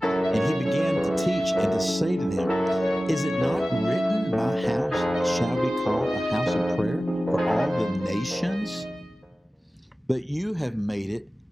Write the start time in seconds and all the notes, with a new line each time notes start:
0.01 F#2 F#3 C#4 E4 A4
0.23 E5
0.34 C#5
0.64 F#3 C#4 E4 A4 C#5
0.96 E2
1.14 E5
1.55 F#2 F#3 C#4 E4 A4
1.88 F#3 C#4 E4 A4
2.18 F#3 C#4 E4 A4
2.37 E2
2.47 F#2 F#3 C#4 E4 A4
2.66 E5
2.78 C#5
3.10 C#5
3.41 E2
3.59 E5
3.72 F#3 C#4 E4 A4
4.33 A2
4.63 D2
4.91 F2 F3 D#4 G#4
4.96 F3 C4 D#4 G#4
5.14 D#5
5.23 C5
5.54 C4 D#4 F4 G#4 C5
5.86 E2
6.04 D#5
6.46 F2 F3 C4 D#4 G#4
6.79 F3 C4 D#4 G#4
7.07 F3 C4 D#4 G#4
7.27 D#2
7.37 F2 F3 C4 D#4 G#4
7.58 D#5
7.68 C5
8.01 C5
8.30 D#2
8.49 D#5
8.61 F3 C4 D#4 G#4
9.22 F2
9.53 D#2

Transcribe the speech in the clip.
And he began to teach and to say to them, Is it not written, My house shall be called a house of prayer for all the nations? but you have made it